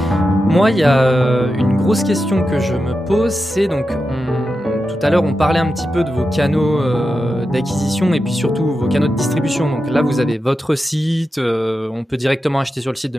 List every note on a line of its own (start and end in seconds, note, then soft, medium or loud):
0.00 0.81 C5 medium
0.10 0.28 F#2 medium
0.10 0.33 D4 medium
0.28 0.47 G2 medium
0.47 0.70 A2 medium
0.47 0.70 C4 medium
0.84 1.08 C3 medium
0.84 1.08 B3 medium
0.84 1.08 A4 medium
1.21 1.40 B2 medium
1.21 1.45 A3 medium
1.21 2.32 D5 medium
1.40 1.59 A2 medium
1.59 2.33 G2 medium
1.59 1.78 B3 medium
1.79 1.98 C4 medium
1.99 2.17 D4 medium
2.16 2.35 E4 medium
2.36 2.60 F#2 medium
2.36 3.09 A4 medium
2.36 2.55 D5 medium
2.55 2.78 C#5 medium
2.73 3.84 E2 medium
2.92 3.11 D5 medium
3.11 3.35 A4 medium
3.11 3.68 C#5 medium
3.51 3.69 B4 medium
3.69 3.87 C#5 medium
3.89 4.12 D2 medium
3.89 4.12 B4 medium
3.89 4.12 D5 medium
4.28 4.51 B2 medium
4.28 4.51 G4 medium
4.28 4.45 A4 medium
4.47 4.64 B4 medium
4.65 4.88 A2 medium
4.65 5.38 A4 medium
4.65 4.83 C#5 medium
4.84 5.02 D5 medium
5.04 5.27 G2 medium
5.04 5.27 E5 medium
5.41 5.64 F#2 medium
5.41 6.14 B4 medium
5.41 5.64 G5 medium
5.78 6.01 E2 medium
5.78 5.96 F#5 medium
5.98 6.15 E5 medium
6.17 6.34 F#2 medium
6.17 6.90 A4 medium
6.17 6.90 D5 medium
6.36 6.54 G2 soft
6.56 6.73 A2 medium
6.75 6.92 B2 medium
6.93 7.11 C#3 medium
6.93 7.16 E3 medium
6.93 7.66 G4 medium
7.12 7.35 B2 medium
7.31 7.54 F#3 medium
7.50 7.67 C#3 medium
7.69 7.92 G2 medium
7.69 8.41 G3 medium
7.69 8.41 B4 medium
8.07 8.24 A2 medium
8.25 8.43 B2 medium
8.43 8.66 C#3 medium
8.43 8.67 A3 medium
8.43 9.16 A4 medium
8.81 8.99 G2 medium
8.81 9.04 B3 medium
8.99 9.17 A2 medium
9.18 9.41 B2 medium
9.18 9.37 D4 medium
9.18 9.42 F#4 medium
9.37 9.60 C#4 medium
9.55 9.79 C#3 medium
9.55 10.32 E4 medium
9.75 9.93 D4 medium
9.94 10.32 D3 medium
9.94 10.17 B3 medium